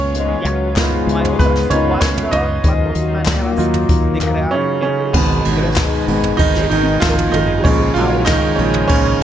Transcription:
Already playing: C#2 C#3 B3 C#4 F4 C#5
0.15 G#2 G#3, closed hi-hat
0.45 C#2 F#2 F#3, closed hi-hat
0.76 G#2 G#3 B3 D#4 F4, kick, snare, clap, closed hi-hat
1.07 C#2, closed hi-hat
1.25 floor tom
1.39 C#2 B3 B4, kick, closed hi-hat
1.56 snare
1.70 C#2 D#3 B3 C#4 D#4 F4 C#5, closed hi-hat, floor tom
2.00 C#2 C#4 C#5, kick, snare, clap, closed hi-hat
2.18 floor tom
2.31 C#2 D#4 D#5, closed hi-hat, floor tom
2.64 D#2 G#2 F#3 G#3 D#4, kick, closed hi-hat
2.95 D#2 F#2 F#3, closed hi-hat
3.25 A#2 A#3, kick, snare, clap, closed hi-hat
3.57 D#2 F#3 D#4 F4, closed hi-hat
3.74 floor tom
3.89 D#2, kick, closed hi-hat
4.20 D#2 A#2 A#3, clap, closed hi-hat, floor tom
4.51 C#3 C#4
4.82 C#3 C#4
5.14 G#1 G#2 B2 D#3 G#3 B3 D#4 B4 G#5, kick, crash
5.45 G#1 F#2 F#3, ride
5.76 G#2 G#3, kick, snare, clap, ride
6.07 G#1 D#3 G#3 B3, ride
6.24 floor tom
6.37 G#1 D#3 D#4, kick, ride
6.55 snare
6.70 G#1 D#3 D#4, ride
7.00 G#1 F3 F4, kick, snare, clap, ride
7.19 floor tom
7.32 G#1 D#3 D#4, floor tom, ride
7.64 A#1 G#2 C#3 F3 G#3 C#4 A#4 G#5, kick, ride
7.94 A#1 F#2 F#3 G#3 F4, ride
8.25 G#2 D#3 G#3 D#4, kick, snare, clap, ride
8.56 A#1 C#3 F3 G#3 C#4, ride
8.74 floor tom
8.88 A#1 C#3 C#4, kick, ride

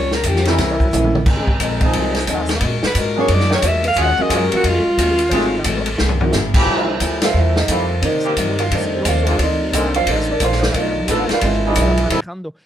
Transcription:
Already playing: C#2 G2 F3 A#3 C#4 C#5
0.11 A#4, snare
0.23 F2 G2 F3, kick, hi-hat pedal, ride
0.28 A#3 C#4 G4
0.36 snare
0.45 E3 A#3 C4 C#4 G4 A#4, snare, ride
0.50 E4
0.58 C2 C3 E3 A#3 C#4, kick, snare, ride
0.80 kick
0.93 A#1 C3 E3 A#3 C4 C#4 E4, hi-hat pedal, mid tom
1.04 mid tom
1.15 mid tom
1.26 G#1 F2 D#3 G#3 C4, kick, crash
1.47 kick
1.60 A#1 F2 D#3 G#3 C4, kick, hi-hat pedal, ride
1.81 F3 G#3 C4 D#4 G#4, kick, ride
1.93 C2 F2 D#3 G#3 C4, kick, ride
2.15 snare, ride
2.27 D#2 F2 D#3 F3 G#3 C4 D#4 G#4, kick, hi-hat pedal, ride
2.49 snare, ride
2.60 A#2 G#3 D4, kick, ride
2.65 F#4
2.83 muted upright bass stroke, snare
2.87 B4
2.95 G#2 A#2 G#3 D4 F#4, kick, hi-hat pedal, ride
3.00 A#4
3.16 F#3 A#3 C#4 D4 G#4
3.20 C#5
3.28 F#2 A#2 G#3 D4 F#4, kick, ride
3.34 D5
3.40 snare
3.51 C#5, snare
3.62 E2 A#2 G#3 D4 F#4, kick, hi-hat pedal, ride
3.67 E5
3.84 F5, ride
3.95 D#2 D#3 F#3 G#3 C#4 F4 F#4 G#4, kick, ride
4.01 F#5
4.18 F#3 A#3 C#4 F4 G#4 D#5, muted upright bass stroke
4.30 F#2 D#3 F#3 G#3 C#4 F4 F#4 G#4, kick, hi-hat pedal, ride
4.37 A#4
4.52 F#3 A#3 C#4 F4 A#4, muted upright bass stroke, ride
4.56 F#4
4.63 F2 D#3 G#3 C#4 F#4, kick, ride
4.69 F4
4.86 muted upright bass stroke
4.98 D#2 D#3 G#3 C#4 F#4, kick, hi-hat pedal, ride
5.18 ride
5.31 G#1 G#2 F#3 A3 C4 D#4 G#4, kick, ride
5.64 A1 G#2 F#3 A3 C4, kick, hi-hat pedal, ride
5.86 ride
5.98 C2 C3 A#3 E4 G#4, snare
6.09 floor tom
6.21 E3 A#3 C4 D#4 F#4, floor tom
6.32 G#1 C3 A#3 E4 G#4, snare, hi-hat pedal
6.54 F3 A3 E4 G4, kick, crash
6.66 C2 F3 A3 E4 G4 E5, kick
6.71 E4 A4 C5
7.00 D2 F3 A3 E4 G4, kick, hi-hat pedal, ride
7.22 G3 A3 F4 A4 C5 E5 F5, snare, ride
7.34 E2 F3 A3 E4 G4 A4 E5, kick
7.38 E4
7.56 D#4 D#5, snare
7.68 F2 F3 A3 E4 F4 G4 A4 C5 F5, kick, hi-hat pedal, ride
8.01 C3 D#3 A#3 D#4 D5, kick, ride
8.05 D#4 G4 A#4 C5 D#5
8.24 D#3 A#3 C4 G4
8.37 G2 C3 A#3 D#4 G4, kick, hi-hat pedal, ride
8.58 F4 F5, ride
8.71 F2 D#3 G3 A3 D4 D#5, kick, ride
8.75 D#4 A4 C5
8.95 C4 G4 A4 C5
9.05 D#2 F2 D#3 A3 D4 F5, kick, hi-hat pedal, ride
9.09 F4 C5 D5
9.26 D3 A#3 C4 F4, ride
9.39 D2 A3 A#3 C4 D4 A4 C5 D5, kick, ride
9.43 D#4 D#5
9.73 C2 D3 A#3 C4 D4 A4 C5, kick, hi-hat pedal, ride
9.94 F4 C5 D5 F5, ride
10.07 A1 A#3 D4 A4 C5 D#5, kick, ride
10.11 D#4
10.30 D4 A4 A#4 D5
10.40 A#1 A#3 D4 A4 C5, kick, hi-hat pedal, ride
10.44 F4 C5 D5 F5
10.52 snare
10.63 snare
10.74 B1 B2 A3 D4 F4 D5, kick, ride
10.79 D#4 D#5
11.08 A1 B2 F3 A3 B3 D4 F4 A4, kick, hi-hat pedal, ride
11.29 D5 F5, muted upright bass stroke, snare, ride
11.33 F4 B4
11.41 G#1 E3 G#3 D4 F4, kick, ride
11.46 E4 G#4 B4 E5
11.65 F3 D4 D#4 E4 G#4 D#5
11.75 B1 E3 G#3 D4 F4, kick, hi-hat pedal, ride
11.81 E4 G#4 B4 E5
11.97 ride
12.10 A1 A2 G3 C4 E4 A4, kick, ride

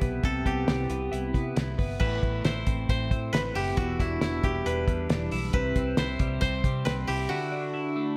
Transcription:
Already playing: C3 G3 E4 G4 A4
0.01 B1 B3, kick, closed hi-hat
0.23 C2 C3 A4, kick, closed hi-hat
0.45 C2 B3 G4, kick, closed hi-hat
0.68 C2 G4, snare, closed hi-hat
0.90 C2 B3, closed hi-hat
1.12 C2 E4, closed hi-hat
1.34 C3 B3, kick, closed hi-hat
1.56 C2 E4, snare, closed hi-hat
1.78 G1 B3, kick, open hi-hat
2.00 A1 A2 E4 B4, kick, crash
2.23 A1, kick, closed hi-hat
2.44 A1 E4 C5, snare, closed hi-hat
2.67 A1 C4, kick, closed hi-hat
2.89 A1 C5, kick, closed hi-hat
3.11 A2 C4, kick, closed hi-hat
3.33 A1 B3 B4, snare, closed hi-hat
3.55 F#1 E4 G4, open hi-hat
3.77 E1 E2 E4 F#4, kick, closed hi-hat
3.99 E1 D4 E4, kick, closed hi-hat
4.21 E1 E4, snare, closed hi-hat
4.43 E1 G3 G4, kick, closed hi-hat
4.66 E1 D4 B4, closed hi-hat
4.88 E2 G3, kick, closed hi-hat
5.10 E1 D4, snare, closed hi-hat
5.31 B1 E4, open hi-hat
5.53 C2 C3 E4 B4, kick, closed hi-hat
5.76 C2 C4, kick, closed hi-hat
5.97 C2 E4 C5, snare, closed hi-hat
6.19 C2 G3, kick, closed hi-hat
6.41 C2 C4 C5, kick, closed hi-hat
6.64 C3 G3, kick, closed hi-hat
6.85 C2 C4 B4, snare, closed hi-hat
7.07 C2 E4 G4, open hi-hat
7.29 D3 E4 F#4
7.52 D4
7.74 E4
7.96 A3

